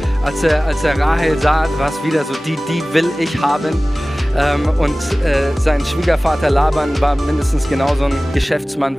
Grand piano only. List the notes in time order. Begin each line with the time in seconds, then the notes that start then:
0.03 B5
0.26 B5
0.38 B5
0.49 D6
0.72 B5
0.95 D6
1.19 A5
1.30 E6
1.42 D6
1.65 B5
1.88 B5
2.11 B5
2.23 B5
2.34 D6
2.57 B5
2.80 D6
3.03 B5
3.38 D6
3.49 E6
3.72 D6
3.95 D6
4.07 D6
4.18 E6
4.42 D6
4.65 E6
4.88 C6
4.99 F6
5.11 E6
5.34 D6
5.57 D6
5.80 D6
5.92 D6
6.03 E6
6.26 D6
6.49 E6
6.72 C6
6.84 F6
6.95 E6
7.19 D6
7.42 E6
7.65 E6
7.76 E6
7.88 G6
8.11 E6
8.34 G6